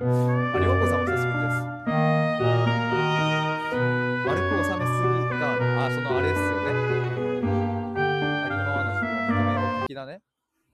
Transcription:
0.01 B2 B3
0.28 D5
0.54 F#2 F#4
0.81 B3
1.07 B2 F#4 F5
1.34 D4
1.87 D#3 A#3 D#5
2.39 A#2 F#4 A#4
2.66 A#3 A#4
2.92 D#3 F#4 D#5
3.18 D#4
3.72 B2 B3 B4
4.25 F#2 F#4 C#5
4.51 D4
4.77 B2 D5
5.04 F#4
5.30 B3 B4
5.56 B2 B3 A#4
6.09 F#2 F#4 B4
6.36 D4
6.63 B2 G#4
6.90 F#4
7.03 F#4
7.16 B3 G#4
7.43 G2 A#3 G4
7.96 D3 G4 G5
8.22 D4
8.49 G2 F5
8.76 F4
9.01 A#3 E5
9.28 G2 A#3 D5
9.57 C5
9.81 D3 G4

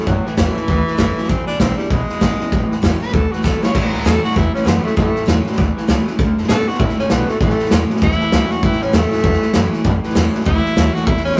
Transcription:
0.00 snare
0.06 F#2 A2 E3 F#3, kick, snare
0.25 A2 E3, snare
0.37 E2 A2 E3 F#3 A3 C#4 E4, kick, snare, hi-hat pedal
0.55 A2 F#3 C#4 E4, snare
0.67 D2 E2 A2 E3, kick, snare
0.86 A2 E3, snare
0.97 F#1 A2 E3 F#3 A3 C#4 E4, kick, snare, hi-hat pedal
1.16 A2 F#3 C#4 E4, muted upright bass stroke, snare
1.23 snare
1.29 E2 B2 C4, kick, snare
1.46 G#1 E2 B2 D4, snare
1.59 B1 E2 C#3 D3 G#3 B3 C4 E4, kick, snare, hi-hat pedal
1.77 E2 C#3 G3, snare
1.90 B1 E2 B2 G#3, kick, snare
2.09 E2 B2, snare
2.21 G#1 E2 C#3 D3 G#3 B3 E4, kick, snare, hi-hat pedal
2.39 E2 C#3 B3 E4, snare
2.52 A1 A2 E3, kick, snare
2.71 A2 E3, snare
2.82 E2 A2 E3 F#3 A3 C#4 E4, kick, snare, hi-hat pedal
3.00 A2 F#3 C#4 E4 B4, snare
3.08 snare
3.13 D2 E2 A2 E3 A4, kick, snare
3.32 A2 E3 F#4, snare
3.42 C#2 A2 E3 F#3 A3 C#4 E4 A4, kick, snare, hi-hat pedal
3.62 A2 F#3 C#4 E4 C#5, muted upright bass stroke, snare
3.74 A2 E3, kick, snare, crash
3.93 C#2 A2 E3, snare
4.00 E3, snare
4.05 E2 A2 F#3 A3 C#4 E4 A4, snare, hi-hat pedal
4.23 A2 F#3 C#4 E4 F#4, snare
4.31 snare
4.36 E2 A2 E3 E4, kick, snare
4.54 A2 E3 C#4, muted upright bass stroke, snare
4.65 F#2 A2 E3 F#3 A3 B3 C#4 E4, snare, hi-hat pedal
4.84 A2 F#3 A3 C#4 E4, muted upright bass stroke, snare
4.96 F#2 A2 E3 A3, kick, snare
5.14 A2 E3, snare
5.26 E2 A2 E3 F#3 A3 C#4 E4, snare, hi-hat pedal
5.45 A2 F#3 C#4 E4, snare
5.52 snare
5.57 D2 E2 A2 E3, kick, snare
5.76 A2 E3, snare
5.87 C#2 A2 E3 F#3 A3 C#4 E4, snare, hi-hat pedal
6.06 A2 F#3 C#4 E4, snare
6.18 D2 D3 A3, kick, snare
6.37 F#2 D3 A3, snare
6.43 snare
6.48 A2 D3 A3 B3 D4 F#4 A4, snare, hi-hat pedal
6.67 D3 B3 D4 F#4, muted upright bass stroke, snare
6.74 snare
6.79 A2 D3 A3 E4, kick, snare
6.89 snare
6.98 D3 A3 C#4, muted upright bass stroke, snare
7.10 B1 D3 A3 B3 D4 F#4, snare, hi-hat pedal
7.28 D3 A3 B3 D4 F#4, snare
7.40 A1 A2 E3 A3, kick, snare
7.49 snare
7.59 A2 E3, muted upright bass stroke, snare
7.65 snare
7.71 E2 A2 E3 F#3 A3 C#4 E4, snare, hi-hat pedal
7.89 A2 F#3 C#4 E4, snare
7.96 snare
8.02 D2 E2 A2 E3 E4, kick, snare
8.11 snare
8.20 A2 E3, snare
8.32 C#2 A2 E3 F#3 A3 C#4 E4, snare, hi-hat pedal
8.51 A2 F#3 C#4 E4 F#4, snare
8.63 A2 E3 E4, kick, snare
8.72 snare
8.81 C#2 A2 E3 C#4, snare
8.93 E2 A2 E3 F#3 A3 C#4 E4, snare, hi-hat pedal
9.11 A2 F#3 C#4 E4, snare
9.18 snare
9.23 E2 A2 E3, kick, snare
9.33 snare
9.42 A2 E3, snare
9.53 F#2 A2 E3 F#3 A3 C#4 E4, snare, hi-hat pedal
9.72 A2 F#3, muted upright bass stroke, snare
9.84 F#2 A2 E3, kick, snare
10.03 A2 E3, snare
10.09 snare
10.15 E2 A2 E3 F#3 A3 C#4 E4, snare, hi-hat pedal
10.33 A2 F#3 C#4 E4, muted upright bass stroke, snare
10.40 snare
10.45 D2 E2 A2 E3 E4, kick, snare
10.56 snare
10.64 A2 E3, muted upright bass stroke, snare
10.76 D#2 A2 E3 F#3 A3 C#4 E4, snare, hi-hat pedal
10.93 A2 F#3 F#4, snare
11.06 E1 E2 B2 E4, kick, snare
11.16 snare
11.25 G#1 E2 B2 C#4, snare
11.32 snare

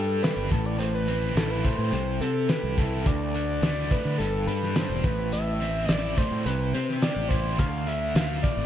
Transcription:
Already playing: G2 G3 A4
0.23 D4 B4, snare, closed hi-hat
0.37 G1
0.51 A1 A2 A4, kick, closed hi-hat
0.66 D5
0.78 A2 C5, closed hi-hat
0.94 B4
1.07 C4, closed hi-hat
1.36 A1 E4 A4, snare, closed hi-hat
1.51 B4
1.64 A3 C5, kick, closed hi-hat
1.78 A2
1.93 C2 C3, closed hi-hat
2.21 C3 C4 A4, closed hi-hat
2.49 G4 B4, snare, closed hi-hat
2.63 C2
2.78 E4 A4, kick, closed hi-hat
3.06 D2 D5, kick, closed hi-hat
3.35 D3, closed hi-hat
3.62 D2 A3, snare, closed hi-hat
3.91 A2 B4, kick, closed hi-hat
4.05 D3
4.18 G1 G2 A4, closed hi-hat
4.47 G2 G3 B4, closed hi-hat
4.62 snare
4.76 D4 C5, snare, closed hi-hat
4.89 E1
5.04 A1 A2 B4, kick, closed hi-hat
5.32 A2 E5, closed hi-hat
5.60 C4, closed hi-hat
5.89 A1 E4 D5, snare, closed hi-hat
6.17 A3 C5, kick, closed hi-hat
6.31 A2
6.46 C2 C3 B4, closed hi-hat
6.74 C3 C4 C5, closed hi-hat
6.89 snare
7.02 G4 D5, snare, closed hi-hat
7.16 A1
7.29 E4 C5, kick, closed hi-hat
7.58 D2 F5, kick, closed hi-hat
7.87 D3 E5, closed hi-hat
8.15 D2 A3 F5, snare, closed hi-hat
8.43 A2 D5, kick, closed hi-hat
8.57 G#1

